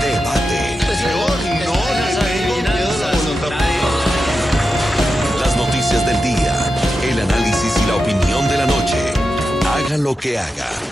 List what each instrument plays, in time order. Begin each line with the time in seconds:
Already playing: upright bass A#1, twelve-string acoustic guitar A#2 F3 G#3 C#4 F4, fiddle F5
0.12 twelve-string acoustic guitar A#2 F3 G#3 C#4 F4, floor tom
0.24 steel-string acoustic guitar G#4
0.33 twelve-string acoustic guitar F3 G#3 C#4, fiddle G#5, kick, snare, floor tom
0.37 twelve-string acoustic guitar F4
0.58 twelve-string acoustic guitar G#3 C#4 F4, floor tom
0.80 upright bass F2, steel-string acoustic guitar F2 C#4, fiddle G#5, kick, floor tom
1.05 upright bass F2, twelve-string acoustic guitar G#3 C#4 F4, floor tom
1.20 fiddle D#5
1.27 twelve-string acoustic guitar F3 G#3 C#4 F4, fiddle F5, kick, snare, floor tom
1.50 twelve-string acoustic guitar G#3 C#4 F4, floor tom
1.74 upright bass A#1, twelve-string acoustic guitar A#2 F#3 A#3 C#4 F#4, fiddle F#5, kick, floor tom
1.97 twelve-string acoustic guitar A#2 F#3 A#3 C#4 F#4, floor tom
2.19 twelve-string acoustic guitar F#3 A#3 C#4 F#4, fiddle F#5, kick, snare, floor tom
2.43 twelve-string acoustic guitar A#3 C#4 F#4, floor tom
2.66 upright bass C#2, steel-string acoustic guitar A#2 C#4, fiddle F5, kick, floor tom
2.89 upright bass C#2, twelve-string acoustic guitar A#3 C#4 F#4, fiddle F#5, floor tom
3.13 upright bass D#2, twelve-string acoustic guitar F#3 A#3 C#4 F#4, kick, snare, floor tom
3.36 upright bass C#2, twelve-string acoustic guitar A#3 C#4 F#4, floor tom
3.59 upright bass C#2, twelve-string acoustic guitar C#3 G#3 B3 F4 G#4, steel-string acoustic guitar F3 C#4, fiddle G#5, kick, floor tom
3.81 twelve-string acoustic guitar C#3 G#3 B3 F4 G#4, fiddle C#5, floor tom
4.06 steel-string acoustic guitar F3, twelve-string acoustic guitar G#3 B3 F4 G#4, kick, snare, floor tom
4.28 twelve-string acoustic guitar B3 F4 G#4, fiddle D#5, floor tom
4.52 upright bass G#1, steel-string acoustic guitar G#2 C#4, fiddle F5, kick, floor tom
4.75 upright bass G#1, twelve-string acoustic guitar B3 F4 G#4, floor tom
4.98 steel-string acoustic guitar D#3, twelve-string acoustic guitar G#3 B3 F4 G#4, fiddle D#5, kick, snare, floor tom
5.21 steel-string acoustic guitar C#3, twelve-string acoustic guitar B3 F4 G#4, fiddle C#5, floor tom
5.44 upright bass C2, twelve-string acoustic guitar C3 F3 A3 C4 F4, fiddle F5, kick, floor tom
5.48 steel-string acoustic guitar A4
5.68 twelve-string acoustic guitar C3 F3 A3 C4 F4, steel-string acoustic guitar A4, floor tom
5.91 twelve-string acoustic guitar F3 A3 C4 F4, kick, snare, floor tom
6.14 twelve-string acoustic guitar A3 C4 F4, floor tom
6.37 upright bass C2, steel-string acoustic guitar C3 C4, fiddle F5, kick, floor tom
6.59 upright bass C2, twelve-string acoustic guitar A3 C4 F4, floor tom
6.83 steel-string acoustic guitar C3, twelve-string acoustic guitar F3 A3 C4 F4, fiddle C5, kick, snare, floor tom
7.06 steel-string acoustic guitar B2, twelve-string acoustic guitar A3 C4 F4, floor tom
7.29 upright bass A#1, twelve-string acoustic guitar A#2 F3 G#3 C#4 F4, steel-string acoustic guitar G#4, fiddle G#5, kick, floor tom
7.52 twelve-string acoustic guitar A#2 F3 G#3 C#4 F4, steel-string acoustic guitar G#4, fiddle C#5, floor tom
7.76 twelve-string acoustic guitar F3 G#3 C#4 F4, kick, snare, floor tom
7.99 twelve-string acoustic guitar G#3 C#4 F4, fiddle D#5, floor tom
8.21 upright bass F2, steel-string acoustic guitar F2 C#4, fiddle F5, kick, floor tom
8.46 upright bass F2, twelve-string acoustic guitar G#3 C#4 F4, floor tom
8.69 twelve-string acoustic guitar F3 G#3 C#4 F4, kick, snare, floor tom
8.91 twelve-string acoustic guitar G#3 C#4 F4, fiddle D#5, floor tom
9.14 upright bass F#1, twelve-string acoustic guitar F#2 C#3 F#3 A#3 C#4 F#4, fiddle C#5, kick, floor tom
9.38 twelve-string acoustic guitar F#2 C#3 F#3 A#3 C#4 F#4, floor tom
9.61 twelve-string acoustic guitar F#3 A#3 C#4 F#4, kick, snare, floor tom
9.85 steel-string acoustic guitar A#3, floor tom